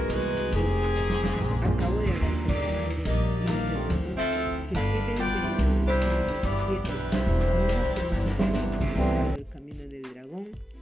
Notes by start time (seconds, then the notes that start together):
Already playing: G#3 B3 D#4 F#4 B4
0.09 C2 E3 G#3 A#3 D#4 F#4 G#4 B4, hi-hat pedal, ride
0.37 ride
0.52 F1 D#3 F3 G#3 C4 D#4 G4 G#4, kick, ride
0.95 F3 G#3 D#4 G4, hi-hat pedal
1.10 snare
1.24 snare
1.36 A#1 A#2 F3 G#3 D4, floor tom
1.51 floor tom
1.64 G#3 A#3 C4 D4 F4, floor tom
1.78 A#2 F3 G#3 D4, snare, hi-hat pedal
2.06 muted upright bass stroke, kick, crash
2.21 D#2 D#3 G3 A#3 D4 F4, kick
2.48 A#3 D#4 G4 D5, kick, crash
2.61 D#3 G3 A#3 D4, hi-hat pedal
2.90 ride
3.05 A#1 D#3 G3 A#3 D4 G4 D5 D#5, kick, ride
3.46 D#3 G3 A#3 D4 D#4 A#4 D5 F5, hi-hat pedal, ride
3.75 F3 A3 C4 D4 G4
3.90 D2 D3 F3 C4 E4, kick, ride
4.17 C4 F4 A4 E5
4.32 D3 F3 C4 E4, hi-hat pedal, ride
4.74 G1 G3 B3 D4 F4 A4 B4 F5, kick, ride
4.78 A4
5.16 G3 B3 F4 A4 B4 D5 G5, hi-hat pedal, ride
5.43 G3 B3 C4 D4 E4, muted upright bass stroke
5.58 C2 C3 E3 B3 D4, kick, ride
5.87 G3 D4 E4 C5
6.01 C3 E3 B3 D4, hi-hat pedal, ride
6.27 muted upright bass stroke, ride
6.43 G1 C3 E3 B3 D4 E4 G4 D5, kick, ride
6.84 B1 C3 E3 B3 D4 B4, hi-hat pedal, ride
6.88 G3 D4 E4
7.11 G3 C4 D4 E4 C5, snare, ride
7.26 E1 C3 E3 B3 D4
7.69 C3 E3 B3 D4, hi-hat pedal, ride
7.82 B1
7.96 C#2, ride
8.11 G1 C3 E3 B3 D4
8.25 snare
8.39 G3 B3 C4 D4 E4, snare
8.53 C3 E3 B3 D4, snare, hi-hat pedal
8.81 kick, crash
8.95 C2 C3 D3 E3 G3 B3 C4 D4 E4, kick
9.32 C#4